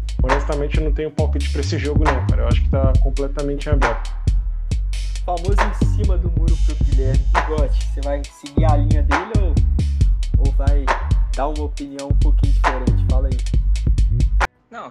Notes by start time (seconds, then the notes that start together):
Already playing: G#1
0.09 closed hi-hat
0.19 G#1, kick
0.30 clap, closed hi-hat
0.52 closed hi-hat
0.74 G#1, kick, closed hi-hat
1.19 C#2, closed hi-hat
1.40 open hi-hat
1.63 G#2, closed hi-hat
1.79 C#2
1.85 closed hi-hat
1.96 C#2, kick
2.06 clap, closed hi-hat
2.18 G#2
2.29 C#2, kick, closed hi-hat
2.51 C#2, kick, closed hi-hat
2.73 C#2
2.84 C#2, kick
2.95 D#1, kick, closed hi-hat
3.17 closed hi-hat
3.39 closed hi-hat
3.61 closed hi-hat
3.72 D#1, kick
3.83 clap, closed hi-hat
4.05 closed hi-hat
4.27 D#1, kick, closed hi-hat
4.71 F#1, closed hi-hat
4.93 open hi-hat
5.16 closed hi-hat
5.27 F1
5.38 closed hi-hat
5.45 F#1, kick, closed hi-hat
5.52 closed hi-hat
5.59 clap, closed hi-hat
5.82 F#2, kick, closed hi-hat
6.04 A#1, kick, closed hi-hat
6.26 F#1
6.37 F#1, kick
6.48 G#1, kick, closed hi-hat, crash
6.70 closed hi-hat
6.81 G#1, kick
6.92 kick, closed hi-hat
7.03 B2
7.14 G#1, kick, closed hi-hat
7.36 clap, closed hi-hat
7.58 G#1, kick, closed hi-hat
7.81 closed hi-hat
8.03 closed hi-hat
8.24 closed hi-hat
8.46 closed hi-hat
8.57 G#2, kick
8.69 kick, closed hi-hat
8.91 C#2, kick, closed hi-hat
9.12 clap, closed hi-hat
9.34 C#2, kick, closed hi-hat
9.57 C#2, kick, closed hi-hat
9.79 C#2, open hi-hat
10.01 D#1, kick, closed hi-hat
10.23 closed hi-hat
10.34 D#1, kick
10.45 kick, closed hi-hat
10.67 D#1, kick, closed hi-hat
10.88 clap, closed hi-hat
11.00 D#2
11.11 D#1, kick, closed hi-hat
11.34 closed hi-hat
11.55 D#2, closed hi-hat
11.66 D#1
11.77 closed hi-hat
11.99 closed hi-hat
12.10 F#1, kick
12.21 kick, closed hi-hat
12.44 F#1, kick, open hi-hat
12.65 clap, closed hi-hat
12.87 F#2, kick, closed hi-hat
13.10 A#1, kick, closed hi-hat
13.32 F#1, closed hi-hat
13.39 closed hi-hat
13.46 closed hi-hat
13.54 G#1, kick, closed hi-hat
13.76 closed hi-hat
13.87 G#1, kick
13.98 kick, closed hi-hat
14.09 B2
14.20 G#1, kick, closed hi-hat
14.41 clap, closed hi-hat